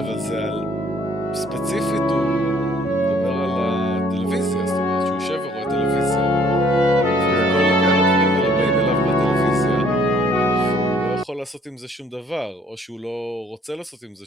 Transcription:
<<
  \new Staff \with { instrumentName = "Trumpet section" } { \time 6/8 \key fis \dorian \tempo 4. = 43 e''4. cis''4. | cis''4. cis''4. | eis''4. dis''8 cis''8 b'8 | \key a \lydian cis''4. dis''4. | }
  \new Staff \with { instrumentName = "French horn section" } { \time 6/8 \key fis \dorian dis'8 e'8 fis'8 e'4. | cis''8 fis'4 gis'8 fis'8 fis'8 | gis'8 a'8 b'8 a'4. | \key a \lydian cis''8 fis'4 gis'8 fis'8 fis'8 | }
  \new Staff \with { instrumentName = "Trombone section" } { \time 6/8 \key fis \dorian gis4. gis8 cis'8 b8 | a4. cis'4. | cis'4. a4. | \key a \lydian a4. b4. | }
  \new Staff \with { instrumentName = "Euphonium" } { \clef bass \time 6/8 \key fis \dorian fis4. e4. | a2~ a8 r8 | eis4. fis4. | \key a \lydian e4. gis4. | }
  \new Staff \with { instrumentName = "Tuba" } { \clef bass \time 6/8 \key fis \dorian gis,,4. cis,4. | fis,2~ fis,8 r8 | cis,4. fis,4. | \key a \lydian cis,4. b,,4. | }
>>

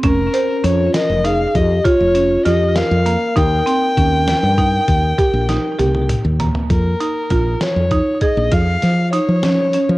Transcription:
<<
  \new Staff \with { instrumentName = "Violin" } { \time 11/8 \key ees \mixolydian \tempo 4 = 99 bes'4 des''8 ees''8 f''8 ees''8 des''4 ees''8 f''4 | g''1~ g''8 r4 | bes'4. des''4 ees''8 f''4 des''4. | }
  \new Staff \with { instrumentName = "Vibraphone" } { \time 11/8 \key ees \mixolydian des'4 f'8 bes'8 aes'8 g'8 f'4 g'8 bes'4 | bes'1~ bes'8 r4 | r1 r4. | }
  \new Staff \with { instrumentName = "Marimba" } { \time 11/8 \key ees \mixolydian des'8 c''8 des'4 ees'4 f'8 des'8 f'4 bes8 | ees'8 c'8 des'4 ees'4 g'8 ees'8 g'4 bes8 | r8 ees'8 f'4 ees'8 aes'8 f'4 ees'8 des'8 des'8 | }
  \new Staff \with { instrumentName = "Fretless electric bass" } { \clef bass \time 11/8 \key ees \mixolydian f,,8 r8 f,8 r16 f,,8. f,8 r16 f,,8. f,8. f,8 r16 | ees,8 r8 ees,8. g,8. ees,8 r16 bes,,8 r16 c,8. ees,8 r16 | f,8 r8 bes,,8 r16 f,8 r8 bes,,16 f,8 f8. f4 f16 | }
  \new DrumStaff \with { instrumentName = "Drums" } \drummode { \time 11/8 <hh bd>8 hh8 hh8 <hh sn>8 hh8 <hh bd>8 <hh bd>8 hh8 <hh sn>8 <hh sn>8 hh8 | <hh bd>8 hh8 <hh bd>8 <hh sn>8 <hh bd>8 <hh bd>8 <hh bd>8 <hh sn>8 <hh tommh>16 tommh16 <hh toml>8 <hh tomfh>16 tomfh16 | <hh bd>8 hh8 <hh bd>8 <hh sn>8 <hh bd>8 <hh bd>8 <hh bd sn>8 <hh sn>8 hh8 <hh sn>8 hh8 | }
>>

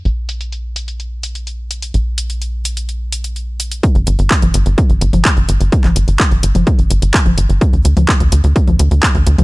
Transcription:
<<
  \new Staff \with { instrumentName = "Analog synth bass" } { \clef bass \time 4/4 \key g \minor \tempo 4 = 127 bes,,1 | bes,,1 | r16 g,,16 g,,16 g,,16 r16 g,,16 g,,16 g,,16 r16 g,,16 g,,16 g,,16 r16 g,,16 g,,16 g,,16 | r16 g,,16 g,,16 g,,16 r16 g,,16 g,,16 g,,16 r16 g,,16 g,,16 g,,16 r16 g,,16 g,,16 g,,16 |
r16 d,16 d,16 d,16 r16 d,16 d,16 d,16 r16 d,16 d,16 d,16 r16 d,16 d,16 d,16 | }
  \new DrumStaff \with { instrumentName = "Drums" } \drummode { \time 4/4 hh8 hh16 hh16 hh8 hh16 hh16 hh8 hh16 hh16 hh8 hh16 hh16 | hh8 hh16 hh16 hh8 hh16 hh16 hh8 hh16 hh16 hh8 hh16 hh16 | <hh bd>16 hh16 hh16 hh16 <hc hh bd>16 <hh toml>16 hh16 hh16 <hh bd>16 hh16 hh16 <hh toml>16 <hc hh bd>16 hh16 hh16 hh16 | <hh bd>16 <hc hh toml>16 hh16 hh16 <hc hh bd>16 hh16 hh16 <hh toml>16 <hh bd>16 hh16 hh16 hh16 <hc hh bd>16 <hh toml>16 hh16 hh16 |
<hh bd>16 hh16 hh16 <hh toml>16 <hc hh bd>16 hh16 hh16 hh16 <hh bd>16 <hh toml>16 hh16 hh16 <hc hh bd>16 hh16 hh16 <hh toml>16 | }
>>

